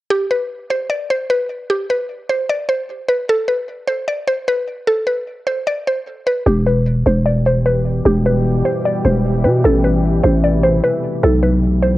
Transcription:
0.10 G4
0.31 B4
0.70 C5
0.90 D5
1.10 C5
1.30 B4
1.70 G4
1.90 B4
2.29 C5
2.49 D5
2.69 C5
3.08 B4
3.29 A4
3.48 B4
3.88 C5
4.08 D5
4.28 C5
4.48 B4
4.87 A4
5.07 B4
5.47 C5
5.67 D5
5.87 C5
6.27 B4
6.46 E1 B2 E3 G3 G4
6.66 B4
7.06 E1 C5
7.25 D5
7.46 C5
7.65 B4
8.05 E1 G4
8.26 B4
8.65 C5
8.85 D5
9.05 E1 C5
9.44 B2 B4
9.64 A1 C3 A3 E4 A4
9.84 B4
10.23 A1 C5
10.44 D5
10.63 C5
10.84 B4
11.23 B1 B2 D3 F#3 F#4 A4
11.43 B4
11.82 C5

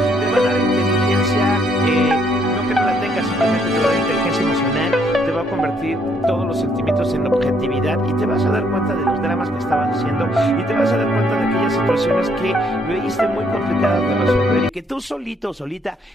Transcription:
Already playing: G2 G3 B3 F#4 D5
0.36 B4
1.89 A2 A3 C#4 G4
2.11 G5
2.76 F#5
3.41 E5
3.84 C#5
4.93 B4
5.15 C#5
5.37 G2 G3 B3 F#4
5.59 F#5
6.24 E5
6.89 D5
7.32 B4
8.85 A2 A3 C#4 G4
9.07 G5
9.72 F#5
10.36 E5
10.80 C#5
11.89 B4
12.11 C#5
12.32 G2 G3 B3 F#4
12.55 F#5
13.19 E5
13.84 D5
14.28 B4

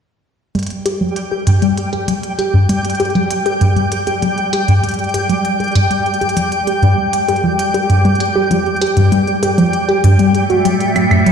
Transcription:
0.55 G3 G5, closed hi-hat
0.59 closed hi-hat
0.63 closed hi-hat
0.67 closed hi-hat
0.70 closed hi-hat
0.86 G4, closed hi-hat
1.01 F#3
1.16 closed hi-hat
1.31 G4
1.47 G2, closed hi-hat
1.62 G3, closed hi-hat
1.77 closed hi-hat
1.93 G4, closed hi-hat
2.08 F#3, closed hi-hat
2.23 closed hi-hat
2.39 G4, closed hi-hat
2.54 G2
2.69 G3, closed hi-hat
2.85 closed hi-hat
2.90 closed hi-hat
2.95 closed hi-hat
3.00 G4, closed hi-hat
3.05 closed hi-hat
3.10 closed hi-hat
3.15 F#3, closed hi-hat
3.31 closed hi-hat
3.46 G4, closed hi-hat
3.61 G2, closed hi-hat
3.76 G3, closed hi-hat
3.92 closed hi-hat
4.07 G4, closed hi-hat
4.22 F#3, closed hi-hat
4.38 closed hi-hat
4.53 G4, closed hi-hat
4.68 G2, closed hi-hat
4.83 G3, closed hi-hat
4.89 closed hi-hat
4.91 closed hi-hat
4.94 closed hi-hat
4.99 closed hi-hat
5.04 closed hi-hat
5.09 closed hi-hat
5.14 G4, closed hi-hat
5.29 F#3, closed hi-hat
5.45 closed hi-hat
5.60 G4, closed hi-hat
5.64 closed hi-hat
5.68 closed hi-hat
5.72 G2, closed hi-hat
5.75 closed hi-hat
5.79 closed hi-hat
5.83 closed hi-hat
5.87 G3, closed hi-hat
5.91 closed hi-hat
6.06 closed hi-hat
6.14 closed hi-hat
6.21 G4, closed hi-hat
6.29 closed hi-hat
6.37 F3, closed hi-hat
6.52 closed hi-hat
6.67 G4, closed hi-hat
6.82 G2, closed hi-hat
6.98 G3
7.13 closed hi-hat
7.28 G4, closed hi-hat
7.36 closed hi-hat
7.44 F3
7.59 closed hi-hat
7.74 G4, closed hi-hat
7.90 G2, closed hi-hat
8.05 G3, closed hi-hat
8.15 closed hi-hat
8.20 closed hi-hat
8.36 G4
8.51 F3, closed hi-hat
8.66 closed hi-hat
8.76 closed hi-hat
8.81 G4, closed hi-hat
8.87 closed hi-hat
8.97 G2, closed hi-hat
9.12 G3, closed hi-hat
9.27 closed hi-hat
9.43 G4, closed hi-hat
9.58 F3, closed hi-hat
9.73 closed hi-hat
9.89 G4, closed hi-hat
10.04 G2, closed hi-hat
10.19 G3, closed hi-hat
10.35 A3, closed hi-hat
10.50 F#4, closed hi-hat
10.65 F#3, closed hi-hat
10.81 closed hi-hat
10.96 F#3, closed hi-hat, claves
11.06 E4
11.11 F#2 A4, closed hi-hat, claves
11.25 F#3 C#5, closed hi-hat

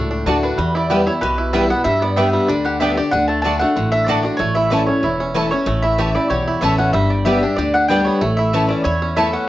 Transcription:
Already playing: C#2 A2 A3 A4
0.11 D4
0.26 D2 D3 A3 D4 F#4 D5 A5
0.43 D4 B4
0.58 E2 G3
0.75 E4 D5
0.90 E3 G3 B3 E4 G4 B4 G5
1.07 B3 E4 C#5
1.21 B1 B2 G4 B4
1.38 E4
1.53 E3 G3 B3 E4 B4 E5 G5
1.70 B3 E4 F#5
1.84 G2 G3 E5
2.02 B3 D5
2.16 G3 B3 D4 G4 D5 E5 G5
2.33 G3
2.48 D2 D3 D4 D5
2.65 G4 F#5
2.80 G3 B3 D4 G4 D5 E5 G5
2.97 D4 G4 D5
3.11 D2 D3 D4 F#5
3.28 A3 A5
3.42 D3 A3 D4 F#4 D5 A5
3.46 F#4 A5
3.59 A3 D4 F#4 F#5
3.76 A1 A2 D3
3.92 D4 E5
4.07 D3 A3 D4 F#4 D5 A5
4.23 D4 F#4 D5
4.37 A1 A2 A3 C#5
4.55 E4 E5
4.70 E3 A3 C#4 E4 C#5 D5 A5
4.87 C#4 E4 C#5
5.03 E1 E2 E4
5.20 C#4
5.35 E3 A3 C#4 E4 C#5 A5
5.51 C#4 E4 C#5
5.66 A1 A2 A3
5.82 E4 E5
5.98 E3 A3 C#4 E4 G4 C#5 A5
6.15 C#4 E4 D5
6.30 B1 E2 G4 C#5
6.48 E4
6.61 A1 E3 A3 C#4 E4 C#5 E5 A5
6.78 C#4 F#5
6.93 G1 G2 G3 E5
7.10 D5
7.25 G3 B3 D4 G4 D5 E5 G5
7.43 D4 G4
7.56 D2 D3 G4 D5
7.74 D4 F#5
7.88 G3 B3 D4 G4 D5 G5
8.05 B3 C#5
8.21 A1 A2 A3
8.37 E4 E5
8.53 E3 A3 C#4 E4 C#5 A5
8.68 C#4 D5
8.84 E2 E4 C#5
9.02 C#4
9.16 E3 A3 C#4 E4 C#5 E5 A5
9.33 C#4 F#5

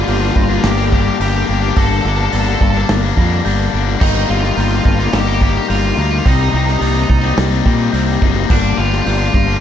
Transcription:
Already playing: G2 G3
0.04 G1 G2 D3 F4, open hi-hat
0.08 G3 A#3 D4 G6
0.12 F4
0.20 G3 A#3 D4 F4
0.28 F4
0.35 G1 D4 F4 A#6, muted distorted electric guitar stroke, kick
0.42 F4
0.49 G3 A#3 D4 F4
0.58 F4
0.63 G1 A#3 G4, snare, open hi-hat
0.70 G4
0.77 G3 A#3 D4 G4
0.85 G4
0.91 D3 G3 A#3 D4 G4, kick
1.01 G4
1.08 G4
1.19 G1 G2 D3 G3 A#3 D4 G4 G6, open hi-hat
1.29 G4
1.37 G4
1.46 G1 D3 G3 A#3 G4
1.51 D4 G4
1.61 G3 A#3 D4 G4
1.70 G4
1.75 G1 G2 D3 G3 A#3 D4 A4 A#6, kick, open hi-hat
1.85 A4
1.93 A4
2.00 D3 A4
2.05 G1 G3 A#3 D4 A4
2.16 A#3 D4 A4
2.21 G3 A4
2.32 G1 G2 D3 G3 A#3 D4 A4 A6, open hi-hat
2.39 A4
2.46 G3 A#3 D4 A4
2.54 A4
2.61 G1 D4 A4 A6, muted distorted electric guitar stroke, kick
2.70 D4 A4
2.76 G3 A#3 A4
2.89 G1 A#3, snare, open hi-hat
3.03 G3 A#3 D4
3.17 F2 D3 G3 A#3 D4 A#6, kick
3.44 G1 G2 D3 G3 A#3 D4 G6, open hi-hat
3.72 G1 D3 G3 A#3 D4
3.86 G3 A#3 D4
4.00 G1 G2 D#3 G3 A#3 D#4 G6, kick, crash
4.28 G1 D#3 G3 A#3 D#4 F4
4.37 F4
4.42 G3 A#3 D#4 F4, snare
4.53 G2 F4
4.57 G1 D#3 G3 A#3 D#4 F4 G6, open hi-hat
4.68 D#4 F4
4.73 G3 A#3 F4
4.84 G1 D#4 F4 A#6, muted distorted electric guitar stroke, kick
4.91 F4
4.98 G3 A#3 D#4 F4
5.08 F4
5.13 G1 A#3 G4, snare, open hi-hat
5.21 G4
5.26 G3 A#3 D#4 G4
5.35 G4
5.40 D#3 G3 A#3 D#4 G4, kick
5.50 G4
5.58 G4
5.68 G1 G2 D#3 G3 A#3 D#4 F4 G6, open hi-hat
5.79 F4
5.86 F4
5.95 D2 D#3 G3 A#3 F4
5.99 D#4 F4
6.10 G3 A#3 D#4 F4
6.18 F4
6.25 C2 C3 G3 C4 D#4 A#6, kick, open hi-hat
6.34 D#4
6.41 D#4
6.49 C3 D#4
6.54 C2 G3 C4 D#4
6.65 C4 D#4, snare
6.69 G3 D#4
6.80 C2 C3 G3 A#3 C4 D#4 A6, open hi-hat
6.87 D#4
6.93 G3 C4 D#4
7.03 D#4
7.08 C2 D#4 A6, muted distorted electric guitar stroke, kick
7.19 D#4
7.23 G3 C4 D#4
7.38 C2 A#3, snare, open hi-hat
7.50 G3 C4 D#4
7.64 A#2 C3 G3 C4 D#4 A#6, kick
7.92 C2 C3 G3 A#3 C4 D#4 G6, open hi-hat
8.21 F#1 C3 G3 C4 D#4, kick
8.35 G3 C4 D#4
8.49 G1 G2 D3 G3 A#3 D4 G6, kick, crash
8.77 G1 D3 G3 A#3 D4 F4
8.86 F4
8.91 G3 A#3 D4 F4, snare
9.02 G2 D3 F4
9.06 G1 G3 A#3 D4 F4 G6, open hi-hat
9.18 A#3 D4 F4
9.22 G3 F4
9.34 G1 D4 F4 A#6, muted distorted electric guitar stroke, kick
9.47 G3 A#3 D4

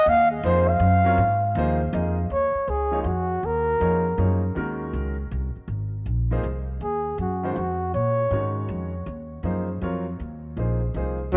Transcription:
Already playing: D#5
0.06 D#2 F5
0.31 G#4
0.43 F2 F3 A#3 D#4 G#4 C5
0.69 F5
0.80 F#2
1.04 F#3 C4 F4 A#4 C#5
1.18 G#2
1.55 D#2 F3 A#3 D#4 G#4 C5
1.92 F2 F3 A#3 D#4 G#4 D#5
2.30 D#2 C#5
2.54 muted upright bass stroke
2.68 C#2 G#4
2.91 F3 A#3 D#4 G#4 C#5
3.02 F2 F4
3.06 F#4
3.43 D#2 A#4
3.80 F2 F3 A#3 D#4 G#4 C#5
4.18 F#2 F3 A#3 D#4 G#4 C#5
4.55 D#2 D#3 G#3 C#4 F#4 A#4
4.93 C#2
5.31 C2
5.56 muted upright bass stroke
5.68 G#1
6.06 A#1
6.31 F3 A#3 D#4 G#4 C5
6.43 C2
6.81 D#2 G#4
7.18 F#2 F#4
7.43 D#3 G#3 C#4 F#4 C5
7.53 F2 F4
7.57 F#4
7.94 A#2 C#5
8.31 G#2 D#3 G#3 C#4 F#4 C#5
8.69 F2
9.06 D#2
9.43 F#2 F3 A#3 D#4 G#4 C5
9.81 F2 F#3 C4 F4 A#4 C#5
10.19 D#2
10.57 A#1 F3 A#3 D#4 G#4 C5
10.94 C2 F3 A#3 D#4 G#4 C5
11.32 D#2 C#3 F#3 C4

